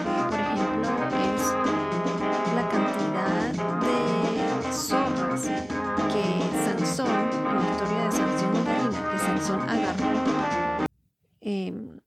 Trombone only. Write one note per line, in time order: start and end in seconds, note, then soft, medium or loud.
0.04 0.29 F4 loud
0.31 0.56 D4 loud
0.57 0.82 C4 medium
0.85 0.98 C4 loud
0.99 1.11 D#4 medium
1.13 1.62 C4 loud
1.67 2.16 G#3 loud
2.20 2.77 G#3 loud
2.75 3.28 G3 loud
3.31 3.42 F3 medium
3.58 3.69 G#3 medium
3.83 4.32 G#3 loud
4.38 4.62 A#3 medium
4.64 4.76 C4 medium
4.92 5.41 C4 medium
6.01 6.49 G#3 medium
6.53 6.77 A#3 medium
6.81 6.92 C4 loud
7.08 7.56 C4 loud
7.61 8.09 G#3 loud
8.13 8.63 C4 loud
8.65 8.77 D4 loud
8.92 9.69 D#4 loud
10.01 10.38 C4 loud
10.42 10.78 D4 loud
10.80 10.86 D#4 loud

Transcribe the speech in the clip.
Por ejemplo, es la cantidad de zorras que Sansón, en la historia de Sansón y Dalila, que Sansón agarró em,